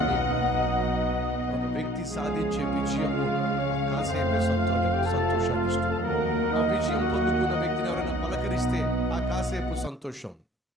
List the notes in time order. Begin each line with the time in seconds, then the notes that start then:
Already playing: D#5 F5 F#5
0.08 B1 B2 F#3 B3 D#4 D#5
0.58 F#3
1.09 B3
1.48 C#4
1.59 D#4
2.09 C#2 C#3 F3 G#3 G#4 C#5 F5
2.59 F3 G#3 C#4 C#5
2.97 B3 D#4 D#5
3.08 F3 G#3 C#4 F4 F5
3.58 F3 G#3 C#4 C#5
3.96 B3 D#4 D#5
4.07 F1 F2 F3 A3 C4 C5
4.56 F3 A3 C4 F4 F5
4.93 E4 G4 G5
5.05 F3 A3 F4 A4 A5
5.53 F3 A3 C4 F4 F5
5.90 F4 A4 A5
6.01 D#2 F#3 A#3 A#4 D#5 F#5
6.51 F#3 A#3 D#4 D#5
6.88 C#4 F4 F5
6.99 F#3 A#3 D#4 F#4 F#5
7.49 F#3 A#3 D#4 D#5
7.87 A#3 C#4 C#5
8.00 B1 B2 F#3 B3 D#4 D#5
8.52 B4
9.03 D#5
9.41 F5
9.52 F#5